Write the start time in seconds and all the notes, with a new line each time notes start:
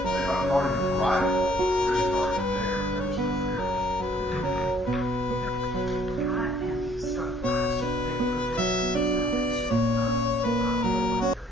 0.04 F#2 A#4
0.41 C#3 C#5
0.80 F#3
1.20 C#4 A#4
1.59 F#4
1.98 C#4
2.36 G2 B4
2.76 D3
2.99 C#5
3.17 D3 B3 B4
3.57 F#2 A#4
3.99 F#3 B4
4.43 F#3 C#4 A#4
4.85 B2 B4
4.94 C#5
5.01 B4
5.30 B3
5.74 F#3
6.17 D4
6.61 F#4
7.03 D4
7.43 B2 C#5
7.81 D4 B4
8.20 B3
8.58 F#3 E5
8.95 D4 D5
9.32 B3
9.70 A#2 C#5
10.07 C#4
10.44 A#3 B4
10.83 F#3 A#4
11.21 C#4 F#4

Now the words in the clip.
So it's already been provided for them. The provision's already been there, but they were still fearful. I am struck by the their provision for salvation is not probably what they're